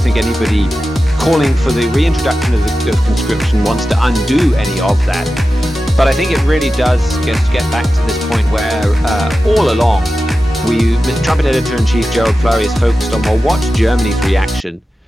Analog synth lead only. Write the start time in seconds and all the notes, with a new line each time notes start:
0.10 A#3
0.22 F#4
0.34 A#3
0.46 A#3
0.59 A#3
0.71 F#4
0.83 A#3
0.96 A#3
1.20 A#3
1.33 A#3
1.45 C#4
1.57 A#3
1.70 A#3
1.82 F#4
2.92 B4
3.05 B3
3.17 B3
3.42 B3
3.54 B3
3.78 B3
3.91 B3
4.03 B3
4.15 B4
4.28 B3
4.40 B3
4.52 B3
4.65 B4
4.77 B3
4.89 B3
5.14 B3
5.26 B3
5.38 B4
5.51 B3
5.63 B3
5.75 C#5
6.86 F#4
6.98 A#3
7.10 A#3
7.35 A#3
7.47 A#3
7.72 A#3
7.84 A#3
7.97 A#3
8.09 F#4
8.21 A#3
8.33 A#3
8.46 A#3
8.58 F#4
8.70 A#3
8.83 A#3
9.07 A#3
9.19 A#3
9.32 C#4
9.44 A#3
9.56 A#3
9.69 F#4
10.79 F#4
10.92 B3
11.04 B3
11.29 B3
11.41 B3
11.65 B3
11.78 B3
11.90 B3
12.02 F#4
12.15 B3
12.27 B3
12.39 B3
12.52 F#4
12.64 B3
12.76 B3
13.01 B3
13.13 B3
13.25 B3
13.37 B3
13.50 B3
13.62 B3